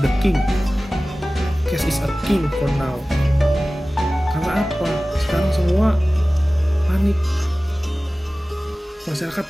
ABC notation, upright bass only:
X:1
M:4/4
L:1/8
Q:"Swing" 1/4=137
K:D
V:1 name="Upright bass" clef=bass
G,,,4 D,,4 | A,,,2 A,,,2 B,,,2 C,,2 | D,,4 A,,,4 | D,,8- |
D,,8 |]